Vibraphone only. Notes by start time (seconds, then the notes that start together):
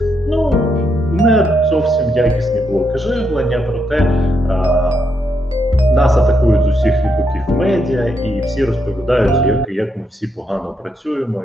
Already playing: G#4
1.19 F5
1.45 D#5
2.30 C5
3.16 A#4
4.64 D#5
4.91 D5
5.51 C5
5.79 D#5
8.17 C5
8.43 D5
9.28 F5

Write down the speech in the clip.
ну, не зовсім якісні блоки живлення, проте е, нас атакують з усіх боків медіа, і всі розповідають, як, як ми всі погано працюємо